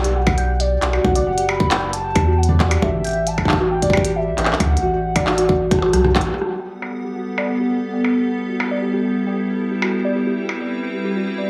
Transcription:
Already playing: B1 G5
0.04 G4, closed hi-hat
0.16 G4 F#5
0.27 kick, percussion blips
0.38 G5, closed hi-hat
0.60 D5, closed hi-hat
0.82 B1 G4, clap, closed hi-hat
0.93 F#4, percussion blips
1.04 B1 F#5, kick, mid tom
1.16 D5, closed hi-hat
1.27 F#1 G4
1.38 G4, closed hi-hat
1.49 G4 B5, percussion blips
1.60 kick
1.71 G5, clap, closed hi-hat
1.93 A5, closed hi-hat
2.16 E2 G4, kick, closed hi-hat, percussion blips
2.27 F#4
2.38 F#5
2.43 closed hi-hat
2.49 D5, mid tom
2.60 G4, kick, clap
2.71 G4, closed hi-hat, percussion blips
2.82 A1 G4 E5, kick, mid tom
3.04 G5, closed hi-hat
3.07 closed hi-hat
3.09 closed hi-hat
3.13 closed hi-hat
3.27 A5, closed hi-hat
3.38 kick, percussion blips
3.45 G4, kick, clap
3.53 kick
3.60 F#4
3.71 G5
3.82 D5, kick, closed hi-hat
3.90 G4, kick, percussion blips
3.97 kick
4.05 G4, closed hi-hat
4.16 G4 E5
4.38 A1 G5, clap, closed hi-hat
4.45 clap
4.53 clap
4.60 D2 F#5, kick, closed hi-hat, mid tom, percussion blips
4.77 closed hi-hat
4.82 A1 F#4
4.94 F#4
5.16 D5, kick, closed hi-hat, percussion blips
5.27 F#4, clap
5.38 F#4, closed hi-hat
5.49 F#4, kick
5.71 F#4, kick, cross-stick, closed hi-hat
5.79 F#4, cross-stick, percussion blips
5.86 cross-stick
5.93 C2 F#3, cross-stick, closed hi-hat
6.05 cross-stick, mid tom
6.16 A1, kick, clap
6.21 closed hi-hat
6.27 cross-stick
6.34 G3 B3 G4 A4 F#5, cross-stick
6.42 cross-stick
6.60 G5
6.82 percussion blips
7.05 G4
7.16 F#4
7.38 D5, percussion blips
7.49 G4
7.60 G4
7.71 G4
7.94 G5
8.04 percussion blips
8.16 E4
8.38 G4
8.49 F#4
8.60 percussion blips
8.71 D5
8.82 G4
8.94 G4
9.05 G4
9.27 G5
9.71 G4
9.82 F#4, percussion blips
9.94 C4 B4
10.05 D5
10.16 G4
10.27 G4
10.38 G4
10.49 percussion blips
10.60 G5
11.05 G4
11.16 F#4
11.38 D5

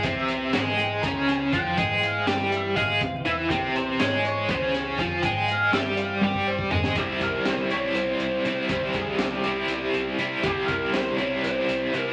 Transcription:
Already playing: E3 C5 G5
0.03 C2 C3 E3 C4 E5, kick, closed hi-hat
0.28 closed hi-hat
0.53 G#2 G#3 G#4, snare, closed hi-hat
0.77 G5, closed hi-hat
1.02 C#2 C#3 C#4 A#5, kick, closed hi-hat
1.28 G#5, snare, closed hi-hat
1.53 F2 F3 F4 G5, kick, closed hi-hat
1.77 G#2 G#3 G#4, kick, closed hi-hat
2.03 F5, closed hi-hat
2.27 G2 G3 G4 G5, snare, closed hi-hat
2.52 E5, closed hi-hat
2.75 G#2 G#3 G#4 F5, kick, snare, closed hi-hat
3.01 C2 C3, kick, closed hi-hat
3.25 E2 E3 E4 E5, closed hi-hat
3.49 C2 C3 C4 G5, kick, closed hi-hat
3.76 C5, closed hi-hat
3.99 G#2 G#3 G#4 C#5, snare, closed hi-hat
4.25 C#5, closed hi-hat
4.48 C#2 C#3 C#4 C5, kick, closed hi-hat
4.74 snare, closed hi-hat
4.98 F2 F3 F4 G#5, kick, snare, closed hi-hat
5.23 G#2 G#3 G#4 G5, kick, closed hi-hat
5.48 F5, closed hi-hat
5.72 G2 G3 G4 E5, snare, closed hi-hat
5.97 F5, closed hi-hat
6.21 G2 G3 G4 G5, high tom
6.34 kick
6.47 C5
6.59 kick
6.71 G#2 G#3 G#4, floor tom
6.84 snare
6.95 C2 C3 G3 C4 G4, kick, closed hi-hat
7.00 E4
7.20 C2 A#4, kick, snare, closed hi-hat
7.45 C2 C5, snare, closed hi-hat
7.70 C2 G3 C4 E4 C#5, closed hi-hat
7.74 C3
7.94 C2 C5, closed hi-hat
8.20 C2, closed hi-hat
8.44 C3 G3 C4 E4, snare, closed hi-hat
8.69 C2 C3 G3 C4 E4 C5, kick, closed hi-hat
8.93 C2 G#4, kick, closed hi-hat
9.17 C2 G4, snare, closed hi-hat
9.43 C2 C3 G3 C4, closed hi-hat
9.48 E4
9.67 C2, closed hi-hat
9.93 C2, closed hi-hat
10.18 C3 G3 C4 E4, closed hi-hat
10.23 C3
10.43 C2 C3 G3 C4 E4 G4, kick, closed hi-hat
10.67 C2 A#4, kick, closed hi-hat
10.93 C2 C5, snare, closed hi-hat
11.18 C2 G3 C4 E4 C#5, closed hi-hat
11.22 C3
11.43 C2 C5, closed hi-hat
11.68 C2, closed hi-hat
11.93 C3 G3 C4 E4, closed hi-hat
12.00 A#4

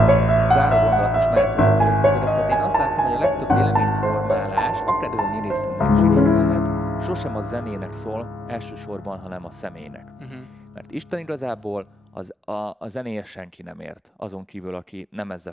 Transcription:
Already playing: A1 E5
0.08 C#5
0.29 E5
0.50 F#5
0.71 E5
0.92 F#5
1.14 E5
1.36 C#5
1.58 G#1 E5
1.80 G#5
2.04 C#5
2.27 D#5
2.52 G#5
2.74 A5
2.98 G#5
3.24 C#5
3.50 G#1 F#5
3.75 A5
4.03 C5
4.30 C#5
4.57 A5
4.88 C6
5.19 A5
5.50 C5
5.80 C#2
5.89 G#2
5.98 E3
6.08 G#3
6.17 C#4
6.26 E4

